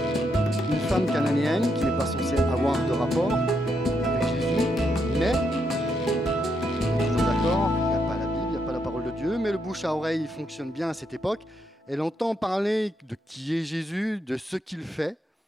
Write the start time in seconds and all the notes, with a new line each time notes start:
Already playing: E2 B2 D3 G#3 B3 E4 B4
0.15 high bongo, high conga, short guiro, maracas
0.34 G#2 E5, high bongo, high conga, short guiro, maracas
0.46 high bongo
0.52 muted steel-string acoustic guitar stroke, high conga, long guiro, maracas
0.59 high bongo
0.70 G#2 D3 G#3 B3 E4 B4, low bongo, high conga, maracas
0.84 low bongo
0.89 A2 D3 G#3 B3 E4, high conga, short guiro, maracas
0.96 low bongo
1.07 D3 G#3 B3 E4 E5, low bongo, high conga, short guiro, maracas
1.20 low bongo
1.25 E3 B3 C#4 E4 A4, high bongo, high conga, maracas
1.44 B4, high conga, maracas
1.63 high bongo, high conga, maracas
1.82 E2 E5, high bongo, high conga, maracas
2.00 muted steel-string acoustic guitar stroke, high bongo, high conga, low conga, maracas
2.18 B3 C#4 E4 B4, high bongo, high conga, low conga, maracas
2.37 E2 E3 B3 C#4 E4 G#4 E5, high bongo, low bongo, high conga, maracas
2.56 B3 C#4 E4 F#4, high bongo, maracas
2.67 F#4
2.74 B2 D3 G#3 B3 E4, high bongo, high conga, maracas
2.93 B4, high conga, maracas
3.11 high bongo, high conga, maracas
3.30 B1 E5, high bongo, high conga, maracas
3.48 G#4, muted steel-string acoustic guitar stroke, high bongo, high conga, maracas
3.66 D3 G#3 B3 E4 B4, high bongo, high conga, maracas
3.85 A1 D3 G#3 B3 E4, high bongo, low bongo, high conga, maracas
4.02 D3 G#3 B3 E4 E5, high bongo, high conga, maracas
4.21 E3 B3 C#4 E4 B4, high bongo, high conga, long guiro, maracas
4.40 B4, high conga, maracas
4.58 A4, high bongo, high conga, short guiro, maracas
4.77 C#2 E5, high bongo, high conga, short guiro, maracas
4.95 muted steel-string acoustic guitar stroke, high bongo, high conga, low conga, long guiro, maracas
5.14 B3 C#4 E4 B4, high bongo, high conga, low conga, maracas
5.31 E2 E3 B3 C#4 E4 E5, high bongo, low bongo, high conga, short guiro, maracas
5.51 B3 C#4 E4, high bongo, short guiro, maracas
5.69 B2 D3 G#3 B3 E4, high bongo, high conga, long guiro, maracas
5.89 B4, high conga, maracas
6.07 G#4, high bongo, high conga, short guiro, maracas
6.26 E2 E5, high conga, short guiro, maracas
6.43 F#4, muted steel-string acoustic guitar stroke, high conga, long guiro, maracas
6.62 D3 G#3 B3 E4 B4, low bongo, high conga, maracas
6.80 A1 D3 G#3 B3 E4, high conga, short guiro, maracas
6.99 D3 G#3 B3 E4 G#4 E5, low bongo, high conga, short guiro, maracas
7.17 A1 A2 E3 A3 B3 C#4 E4 A4, low bongo, low conga, long guiro, maracas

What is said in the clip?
Une femme cananéenne qui n'est pas censée avoir de rapport avec Jésus, mais, on est toujours d'accord, il n'y a pas la Bible, il n'y a pas la parole de Dieu, mais le bouche à oreille fonctionne bien à cette époque. Elle entend parler de qui est Jésus, de ce qu'il fait,